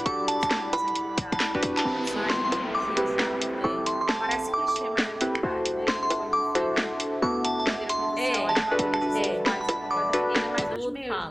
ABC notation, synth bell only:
X:1
M:4/4
L:1/16
Q:"Swing 16ths" 1/4=134
K:Ador
V:1 name="Synth bell"
d' z a a z2 b4 z a a z2 a | z4 c' c' z2 d' z6 z | d' z c' c' a a z2 d' d' z6 | z4 c' c' z2 d' z6 z |
d' z a a z2 c'4 z a z3 a- | a3 z b b z2 d' z6 z |]